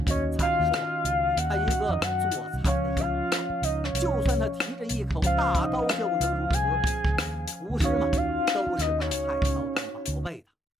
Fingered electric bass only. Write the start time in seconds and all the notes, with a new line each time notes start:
0.07 D#2
0.60 D#2
1.05 C#2
1.37 D#2
1.89 F2
2.01 F#2
2.54 C2
2.65 C#2
3.50 muted fingered electric bass stroke
3.62 C#2
3.94 C2
4.26 C2
4.90 C2
5.23 C#2
6.20 C#2
6.51 C2
7.05 C#2
7.17 D#2
7.70 D2
7.81 D#2
8.67 muted fingered electric bass stroke
8.78 D#2
9.11 C#2
9.42 C#2
10.08 D2